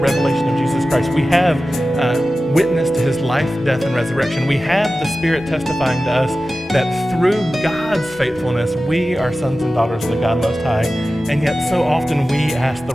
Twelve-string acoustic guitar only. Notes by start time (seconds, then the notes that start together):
Already playing: B3 E4 G#4
0.07 E3
0.49 C#4
0.90 A4
1.32 C#4
1.73 B3
2.14 A4
2.56 B3
2.98 A4
3.39 E3 A4
3.80 C#4
4.21 A4
4.63 C#4
5.05 A3
5.46 C#4
5.86 A4
6.28 C#4
6.69 F#3 F#4
7.11 D#4
7.52 F#4
7.94 D#4
8.35 B3
8.77 D#4
9.18 F#4
9.59 D#4
10.01 E3 A4
10.42 E4
10.83 A4
11.25 E4
11.66 E3
12.08 E4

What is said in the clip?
revelation of Jesus Christ. We have uh, witness to his life, death, and resurrection. We have the Spirit testifying to us that through God's faithfulness, we are sons and daughters of the God Most High. And yet, so often we ask the